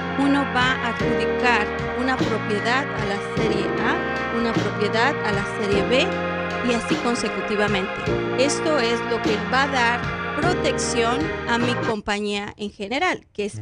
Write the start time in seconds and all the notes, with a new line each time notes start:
Already playing: F2 A#2 C#3 F3 G#3 A#3 C4 F4 A#4 F5 G#5 C#6
0.21 ride bell
0.61 C#4, kick, ride bell
0.99 D#2 D#3 G3 A#3 C#4 D#4 D#5 G5, kick, ride bell
1.03 G3 A#3 D#4 A#4
1.40 C#4, ride bell
1.78 A#3, kick, ride bell
2.18 A#1 G3 A#3 C#4, snare, clap, ride bell
2.58 ride bell
2.97 kick, ride bell
3.36 D#2 C#3 D#3 G3 A#3 C4 D#4 E4, kick, ride bell
3.47 F4
3.77 ride bell
4.16 ride bell
4.54 A#1 C#3 G3 A#3, snare, clap, ride bell
4.93 ride bell
5.33 kick, ride bell
5.71 F2 C3 D#3 G#3 C4 D#4 F4 C5 F5 G#5 D#6, kick, ride bell
5.75 G#3 C5
6.12 ride bell
6.50 ride bell
6.89 C2 C3 D#3 G#3, snare, clap, ride bell
7.28 ride bell
7.68 kick, ride bell
8.06 A#1 A#2 D3 F3 G#3 A#3 D4 F4 A#4 D6, kick, ride bell
8.46 ride bell
8.85 ride bell
9.24 F2 F3 G#3 C4, snare, clap, ride bell
9.63 ride bell
10.03 D4, kick, ride bell
10.42 D#2 C#3 D#3 G3 A#3 C4 D#4 G4 A#4 D#5 G5, kick, ride bell
10.82 A#3, ride bell
11.20 G#3, kick, ride bell
11.60 A#1 A#2 C#3 G3 G4 C5, snare, clap
11.82 snare